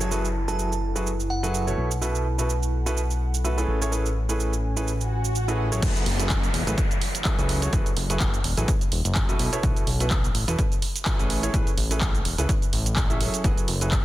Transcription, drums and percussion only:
0.01 shaker
0.11 shaker
0.25 shaker
0.48 shaker
0.59 shaker
0.72 shaker
0.96 shaker
1.07 shaker
1.20 shaker
1.44 shaker
1.54 shaker
1.68 shaker
1.91 shaker
2.02 shaker
2.15 shaker
2.39 shaker
2.50 shaker
2.63 shaker
2.87 shaker
2.97 shaker
3.10 shaker
3.34 shaker
3.45 shaker
3.58 shaker
3.82 shaker
3.92 shaker
4.06 shaker
4.29 shaker
4.40 shaker
4.53 shaker
4.77 shaker
4.88 shaker
5.01 shaker
5.25 shaker
5.35 shaker
5.48 shaker
5.72 shaker
5.82 kick, closed hi-hat, crash, shaker
5.96 closed hi-hat, shaker
6.06 open hi-hat
6.20 closed hi-hat, shaker
6.30 kick, clap, closed hi-hat, shaker
6.43 closed hi-hat, shaker
6.54 open hi-hat
6.67 closed hi-hat, shaker
6.78 kick, closed hi-hat, shaker
6.91 closed hi-hat, shaker
7.01 open hi-hat
7.15 closed hi-hat, shaker
7.25 kick, clap, closed hi-hat, shaker
7.39 closed hi-hat, shaker
7.49 open hi-hat
7.62 closed hi-hat, shaker
7.73 kick, closed hi-hat, shaker
7.86 closed hi-hat, shaker
7.97 open hi-hat
8.10 closed hi-hat, shaker
8.20 kick, clap, closed hi-hat, shaker
8.34 closed hi-hat, shaker
8.44 open hi-hat
8.57 closed hi-hat, shaker
8.68 kick, closed hi-hat, shaker
8.81 closed hi-hat, shaker
8.92 open hi-hat
9.05 closed hi-hat, shaker
9.15 kick, clap, closed hi-hat, shaker
9.29 closed hi-hat, shaker
9.39 open hi-hat
9.53 closed hi-hat, shaker
9.63 kick, closed hi-hat, shaker
9.76 closed hi-hat, shaker
9.87 open hi-hat
10.00 closed hi-hat, shaker
10.11 kick, clap, closed hi-hat, shaker
10.24 closed hi-hat, shaker
10.35 open hi-hat
10.48 closed hi-hat, shaker
10.59 kick, closed hi-hat, shaker
10.72 closed hi-hat, shaker
10.82 open hi-hat
10.96 closed hi-hat, shaker
11.06 kick, clap, closed hi-hat, shaker
11.19 closed hi-hat, shaker
11.30 open hi-hat
11.43 closed hi-hat, shaker
11.54 kick, closed hi-hat, shaker
11.67 closed hi-hat, shaker
11.78 open hi-hat
11.91 closed hi-hat, shaker
12.01 kick, clap, closed hi-hat, shaker
12.15 closed hi-hat, shaker
12.25 open hi-hat
12.38 closed hi-hat, shaker
12.49 kick, closed hi-hat, shaker
12.62 closed hi-hat, shaker
12.73 open hi-hat
12.86 closed hi-hat, shaker
12.96 kick, clap, closed hi-hat, shaker
13.10 closed hi-hat, shaker
13.21 open hi-hat
13.34 closed hi-hat, shaker
13.44 kick, closed hi-hat, shaker
13.57 closed hi-hat, shaker
13.68 open hi-hat
13.81 closed hi-hat, shaker
13.91 kick, clap, closed hi-hat, shaker

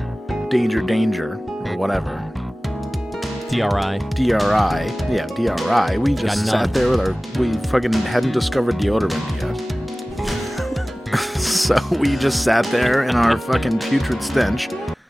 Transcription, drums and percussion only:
2.64 kick, closed hi-hat, cowbell
2.83 closed hi-hat
2.94 kick, closed hi-hat
3.12 closed hi-hat
3.23 snare, clap, closed hi-hat, cowbell
3.42 closed hi-hat
3.52 closed hi-hat
3.71 kick, closed hi-hat
3.82 closed hi-hat, cowbell
4.00 closed hi-hat
4.11 kick, closed hi-hat
4.30 closed hi-hat
4.41 snare, clap, closed hi-hat, cowbell
4.59 kick, closed hi-hat
4.71 closed hi-hat
4.88 snare, closed hi-hat
4.99 kick, closed hi-hat, cowbell
5.18 closed hi-hat
5.29 closed hi-hat
5.47 closed hi-hat
5.58 snare, clap, closed hi-hat, cowbell
5.77 closed hi-hat
5.88 kick, closed hi-hat
6.06 kick, closed hi-hat
6.17 closed hi-hat, cowbell
6.36 closed hi-hat
6.46 closed hi-hat
6.65 kick, closed hi-hat
6.76 snare, clap, closed hi-hat, cowbell
6.94 kick, closed hi-hat
7.06 closed hi-hat
7.24 snare, closed hi-hat
7.35 kick, closed hi-hat, cowbell
7.53 closed hi-hat
7.64 kick, closed hi-hat
7.83 closed hi-hat
7.93 snare, clap, closed hi-hat, cowbell
8.12 closed hi-hat
8.23 closed hi-hat
8.41 kick, closed hi-hat
8.52 closed hi-hat, cowbell
8.71 closed hi-hat
8.82 kick, closed hi-hat
9.00 closed hi-hat
9.11 snare, clap, closed hi-hat, cowbell
9.29 kick, closed hi-hat
9.40 closed hi-hat
9.59 snare, closed hi-hat
9.70 kick, closed hi-hat, cowbell
9.88 snare, closed hi-hat
9.99 closed hi-hat
10.18 closed hi-hat
10.28 snare, clap, closed hi-hat, cowbell
10.47 closed hi-hat
10.58 kick, closed hi-hat
10.76 kick, closed hi-hat
10.87 closed hi-hat, cowbell
11.06 closed hi-hat
11.17 closed hi-hat
11.35 kick, closed hi-hat
11.46 snare, clap, closed hi-hat, cowbell
11.65 kick, closed hi-hat
11.76 open hi-hat
11.95 closed hi-hat
12.05 kick, closed hi-hat, crash, cowbell
12.24 closed hi-hat
12.35 kick, closed hi-hat
12.53 closed hi-hat
12.64 snare, clap, closed hi-hat, cowbell
12.82 closed hi-hat
12.94 closed hi-hat
13.12 kick, closed hi-hat
13.23 closed hi-hat, cowbell
13.41 closed hi-hat
13.53 kick, closed hi-hat
13.71 closed hi-hat
13.82 snare, clap, closed hi-hat, cowbell
14.00 kick, closed hi-hat
14.12 closed hi-hat
14.30 snare, closed hi-hat
14.41 kick, closed hi-hat, cowbell
14.60 closed hi-hat
14.70 closed hi-hat
14.88 closed hi-hat

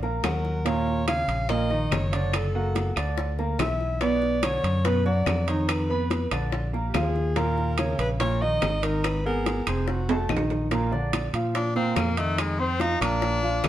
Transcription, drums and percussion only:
0.03 high bongo
0.24 high bongo, low bongo, high timbale, low timbale, claves
0.45 high bongo
0.66 high bongo, high timbale
0.87 high bongo
1.08 high bongo, high timbale, low timbale, claves
1.29 high timbale
1.49 high bongo, high timbale
1.71 high bongo
1.92 high bongo, low bongo, high timbale, low timbale, claves
2.13 high bongo, high timbale
2.33 high bongo, high timbale, claves
2.76 high bongo, high timbale, low timbale
2.96 high bongo, high timbale, claves
3.18 high bongo
3.39 high bongo
3.59 high bongo, low bongo, high timbale, low timbale, claves
3.80 high bongo
4.01 high bongo, high timbale
4.22 high bongo
4.43 high bongo, high timbale, low timbale, claves
4.64 high timbale
4.85 high bongo, high timbale
5.06 high bongo
5.26 high bongo, low bongo, high timbale, low timbale, claves
5.48 high bongo, high timbale
5.69 high bongo, high timbale, claves
6.11 high bongo, high timbale, low timbale
6.31 high bongo, high timbale, claves
6.52 high bongo
6.74 high bongo
6.94 high bongo, low bongo, high timbale, low timbale, claves
7.15 high bongo
7.36 high bongo, high timbale
7.58 high bongo
7.78 high bongo, high timbale, low timbale, claves
7.99 high timbale
8.20 high bongo, high timbale
8.42 high bongo
8.62 high bongo, low bongo, high timbale, low timbale, claves
8.83 high bongo, high timbale
9.04 high bongo, high timbale, claves
9.46 high bongo, high timbale, low timbale
9.67 high bongo, high timbale, claves
9.88 high bongo
10.09 high bongo, high timbale
10.29 high bongo, low bongo, claves
10.37 low timbale
10.50 high bongo, low timbale
10.71 high bongo, high timbale
10.93 high bongo
11.13 high bongo, high timbale, low timbale, claves
11.34 high timbale
11.55 high bongo, high timbale
11.76 high bongo
11.96 high bongo, low bongo, high timbale, low timbale, claves
12.17 high bongo, high timbale
12.38 high bongo, high timbale, claves
12.80 high bongo, high timbale, low timbale
13.01 high bongo, high timbale, claves
13.22 high bongo
13.43 high bongo
13.64 high bongo, low bongo, high timbale, low timbale, claves

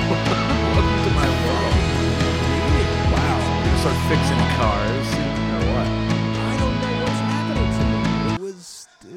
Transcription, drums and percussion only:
0.01 crash
0.26 snare, crash
0.50 snare, crash
0.74 kick, crash
0.98 crash
1.11 kick, snare
1.23 snare, crash
1.48 crash
1.71 kick, crash
1.96 crash
2.20 snare, crash
2.44 snare, crash
2.68 kick, crash
2.92 crash
3.05 kick, snare
3.16 snare, crash
3.41 crash
3.65 kick, crash
3.89 crash
4.15 snare
4.39 snare
4.52 snare
4.62 kick, crash, ride
4.88 ride
5.12 snare, ride
5.36 ride
5.61 kick, ride
5.86 ride
5.99 snare
6.10 snare, ride
6.35 ride
6.58 kick, ride
6.83 ride
7.07 snare, ride
7.31 ride
7.56 kick, ride
7.80 kick, ride
8.04 snare, ride
8.29 ride

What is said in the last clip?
Welcome to It's my world, fucking man. Weird. Wow, It's we're gonna start fixing cars soon, or what? I don't know what's happening to me. It was,